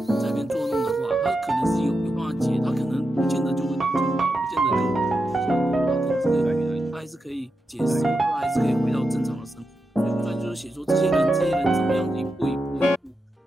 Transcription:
0.08 A#2 G#3 C#4
0.50 C5
0.72 A4
0.87 A#4
1.11 C#5
1.26 F5
1.49 A5
1.62 F#2 E3 A3
2.40 B2 D#3 A3
3.17 C#3 F3 C4
3.80 C#6
3.94 C#3 F3 C4 C6
4.19 C#6
4.35 A#5
4.57 C6
4.71 G#2 F#3 B3 B5
4.96 A#5
5.11 G#5
5.35 F#5
5.48 C#3 F3 B3 F5
5.73 D#5
5.87 C#5
6.10 C5
6.24 F#2 D#3 A#3 A#4
7.79 C3 D#3 A#3
8.05 F5
8.20 G#5
8.43 F5
8.55 B2 D#3 A3
9.96 A#2 G#3 C#4
10.88 D#3 F#3 C#4 C#5
11.12 D#5
11.28 C#5
11.41 C5
11.53 F5
11.64 G#2 F#3 C4 F#5
11.89 C5
12.42 C#2
12.80 F3 G#3 C4 C#4 F4 C#5

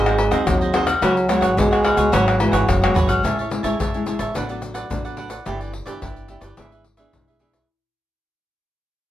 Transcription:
Already playing: G#1 G#2 F#3 G#3 C4 D#4
0.06 G#4 C5 D#5, pandeiro, tamborim, shaker
0.18 muted cavaquinho stroke, pandeiro, low agogo
0.31 D#2 F#3 C4 D#4 G#4 C5 D#5, pandeiro, tamborim, shaker
0.47 D#2 D#3 F#3, pandeiro, tamborim, shaker, surdo
0.61 G#4 C5 D#5, pandeiro, shaker
0.73 F#3 C4 D#4 F#4 G#4 C5 D#5, pandeiro, tamborim
0.86 G#4 C5 D#5, pandeiro, tamborim, high agogo, shaker
1.02 C#2 C#3 F#3 G#3 B3 F#4 B4 C#5 F#5, pandeiro, tamborim, low agogo, shaker, surdo
1.16 muted cavaquinho stroke, pandeiro, shaker
1.29 G#3 B3 F#4 B4 C#5 F#5, pandeiro, tamborim, shaker
1.41 G#1 B4 C#5 F#5, pandeiro, tamborim, shaker
1.57 C#2 G#2 G#3 B3 F#4, pandeiro, shaker, surdo
1.71 B4 C#5 F#5, pandeiro, tamborim, shaker
1.83 F#4 B4 C#5 F#5, pandeiro, tamborim, high agogo
1.97 C#2 G#3 B3 F#4 B4 C#5 F#5, pandeiro, shaker
2.12 G#1 C#3 F#3 G#3 B3 F#4 B4 C#5 F#5, pandeiro, low agogo, shaker, surdo
2.26 B4 C#5 F#5, pandeiro, tamborim, shaker
2.39 E3 G#3 B3 F#4, muted cavaquinho stroke, pandeiro, low agogo
2.52 G#1 B4 C#5 F#5, pandeiro, tamborim, shaker
2.68 F#1 G#2 F#3, pandeiro, tamborim, shaker, surdo
2.82 G#3 B3 F#4 B4 C#5 F#5, pandeiro, tamborim, shaker
2.94 G#1 F#4 B4 C#5 F#5, surdo, pandeiro, shaker
3.08 B4 C#5 F#5, pandeiro, high agogo, shaker, surdo
3.23 A1 A2 G#3 C#4 E4 G#4 C#5 E5 A5, pandeiro, shaker, surdo
3.38 C#5 E5 A5, pandeiro, shaker
3.50 G#3 C#4 E4, muted cavaquinho stroke, pandeiro
3.63 A1 G#3 C#4 E4 C#5 E5 A5, pandeiro, shaker
3.79 A1 E3 G#4 C#5 E5 A5, pandeiro, shaker, surdo
3.94 G#3 C#4 E4, pandeiro, shaker
4.06 G#3 C#4 E4 G#4 C#5 E5 A5, pandeiro, shaker
4.19 A1 C#5 E5 A5, pandeiro, shaker
4.34 A1 A2 F#3 B3 D4 B4 D5 F#5, pandeiro, shaker, surdo
4.49 F#3 B3 D4 B4 D5 F#5, pandeiro, shaker
4.62 muted cavaquinho stroke, pandeiro, shaker
4.74 B4 D5 F#5, pandeiro, shaker
4.90 A1 A2 F#3 B3 D4, pandeiro, shaker, surdo
5.05 B4 D5 F#5, pandeiro, shaker
5.17 D4 B4 D5 F#5, pandeiro
5.30 B4 D5 F#5, pandeiro, shaker
5.45 G1 G2 E3 B3 D4 E4 G4 B4 D5, pandeiro, shaker, surdo
5.60 G4 B4 D5, pandeiro, shaker
5.73 muted cavaquinho stroke, pandeiro
5.86 G1 E3 B3 D4 G4 B4 D5, pandeiro, shaker
6.01 G1 D3 E4 G4 B4 D5, pandeiro, shaker, surdo
6.16 pandeiro, shaker
6.28 E3 B3 D4 E4 G4 B4 D5, pandeiro
6.41 G1 G4 B4 D5, pandeiro, shaker
6.57 G#1 G#2 E3 B3 D4 G#4 B4 E5, pandeiro, shaker, surdo
6.71 G#4 B4 E5, pandeiro, shaker
6.84 muted cavaquinho stroke, pandeiro
6.97 E3 B3 D4 G#4 B4 E5, pandeiro, shaker
7.13 B1 G#2, pandeiro, shaker, surdo
7.28 G#4 B4 E5, pandeiro, shaker
7.39 E3 B3 D4 G#4 B4 E5, pandeiro
7.53 G#4 B4 E5, pandeiro, shaker

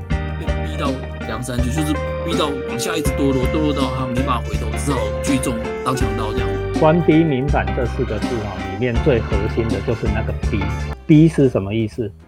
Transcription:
0.10 D#2 G3 A#3 D4 D#4 G4, kick, closed hi-hat
0.30 muted clean electric guitar stroke
0.47 D#2 A#3 D4 G4 D5, kick, closed hi-hat
0.67 muted clean electric guitar stroke
0.79 D5
0.85 D#5, snare, closed hi-hat, tambourine
1.03 muted clean electric guitar stroke
1.21 A#3 D4 G4, closed hi-hat
1.40 muted clean electric guitar stroke
1.57 D#2 G3 A#3 D4 D#4 D5, muted clean electric guitar stroke, kick, closed hi-hat
1.78 A#3 D4 G4
1.95 G3 A#3 D4 D#4 C5, closed hi-hat
2.31 A#3 D4 A#4, snare, closed hi-hat, tambourine
2.36 G4
2.51 muted clean electric guitar stroke
2.68 A#3 D4 G4, closed hi-hat
2.84 A4
2.89 muted clean electric guitar stroke
3.05 D2 F#3 A3 C4 F4 C5, kick, closed hi-hat
3.26 muted clean electric guitar stroke
3.42 D2 F#3 A3 C4 F4 C5, kick, closed hi-hat
3.63 muted clean electric guitar stroke
3.80 snare, closed hi-hat, tambourine
4.00 muted clean electric guitar stroke
4.17 D2 F#3 A3 C4 F4 D5, closed hi-hat
4.36 muted clean electric guitar stroke
4.52 D2 F#3 A3 C4 D4, muted clean electric guitar stroke, kick, closed hi-hat
4.74 F#3 A3 C4 F4
4.89 F#3 A3 C4 F4 C5, muted clean electric guitar stroke, closed hi-hat
5.27 F#3 A3 C4 F4, snare, closed hi-hat, tambourine
5.47 muted clean electric guitar stroke
5.64 F#3 A3 C4 F4 A4, closed hi-hat
5.84 muted clean electric guitar stroke
5.95 F#4
6.00 G1 G3 A#3 D4 G4, kick, closed hi-hat
6.20 muted clean electric guitar stroke, snare
6.38 G1 A#3 D4 G4, kick, closed hi-hat
6.58 muted clean electric guitar stroke
6.74 G4, snare, closed hi-hat, tambourine
6.95 muted clean electric guitar stroke
7.11 A#3 D4 G4, closed hi-hat
7.31 muted clean electric guitar stroke
7.48 C2 G3 C4 D#4 G4, muted clean electric guitar stroke, kick, closed hi-hat
7.67 G3 C4 D#4 G4
7.84 G3 C4 D#4 F#4, muted clean electric guitar stroke, closed hi-hat
8.22 G3 C4 D#4 G4, snare, closed hi-hat, tambourine
8.42 muted clean electric guitar stroke
8.58 G3 C4 D#4 G4, closed hi-hat
8.78 muted clean electric guitar stroke
8.95 D2 F#3 A3 C4 F4 F#4 A4, kick, closed hi-hat
9.14 muted clean electric guitar stroke, snare
9.31 D2 F#3 C4 F4 A4, kick, closed hi-hat
9.51 muted clean electric guitar stroke
9.69 snare, closed hi-hat, tambourine
9.88 muted clean electric guitar stroke
10.05 D2 F#3 C4 F4 A4 C5, kick, closed hi-hat
10.25 D#5, muted clean electric guitar stroke
10.42 D2 A3 C4 F4 F#4 D5, muted clean electric guitar stroke, kick, closed hi-hat
10.61 F#3 C4 F4 A4
10.79 A3 C4 F4 A4, muted clean electric guitar stroke, closed hi-hat

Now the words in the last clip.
被逼到梁山去，就是逼到往下一直堕落，堕落到他没办法回头，只好聚众当强盗这样。官逼民反这四个字啊，里面最核心的就是那个逼。逼是什么意思？